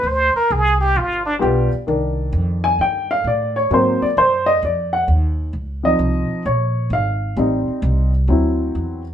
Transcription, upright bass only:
X:1
M:4/4
L:1/8
Q:"Swing" 1/4=131
K:Cm
V:1 name="Upright bass" clef=bass
D,, z C,,2 G,,,2 =B,,, z | C,,2 F,,2 G,,2 =A,,2 | A,, z _G,,2 F,,2 E,,2 | _D,,2 C,, z B,,,2 A,,,2 |
=A,,, z C,,2 D,,2 =E,,2 |]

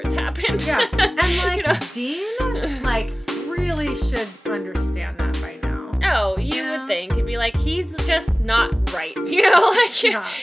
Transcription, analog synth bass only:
X:1
M:4/4
L:1/16
Q:1/4=102
K:Gm
V:1 name="Analog synth bass" clef=bass
C,,3 C,,2 z B,,, z C,,3 B,,, z4 | G,,,3 F,,,3 z2 G,,,3 B,,, z4 | C,,3 C,,2 z B,,, z C,,3 B,,, z4 | G,,,3 F,,,3 z2 G,,,3 B,,, z4 |]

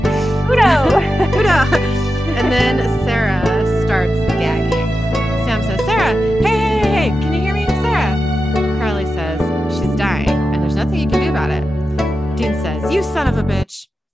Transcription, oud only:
X:1
M:4/4
L:1/16
Q:1/4=70
K:D
V:1 name="Oud"
A4 G2 B2 B3 A G3 z | A4 G2 B2 c3 B A3 z | D4 F4 F4 z4 | D4 F4 E2 D4 z2 |]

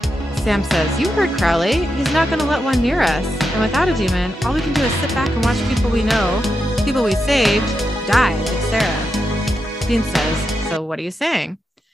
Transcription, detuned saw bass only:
X:1
M:4/4
L:1/8
Q:1/4=89
K:G#m
V:1 name="Detuned saw bass" clef=bass
C,, C,, C,, C,, C,, C,, C,, C,, | F,,, F,,, F,,, F,,, F,,, F,,, F,,, C,, | G,,, G,,, G,,, G,,, G,,, G,,, G,,, G,,, | G,,, G,,, G,,, G,,, G,,, G,,, G,,, G,,, |]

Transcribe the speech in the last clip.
Sam says, You heard Crowley. He's not going to let one near us. And without a demon, all we can do is sit back and watch people we know, people we saved, die like Sarah. Dean says, So what are you saying?